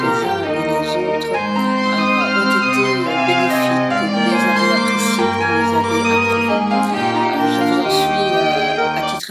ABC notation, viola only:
X:1
M:3/4
L:1/8
Q:1/4=139
K:Eb
V:1 name="Viola"
B G E3 z | z C2 C2 C | C C2 C2 C | z B,2 B,2 B, |
B, B,2 B,2 B, | z C E E D D | G G G A B d |]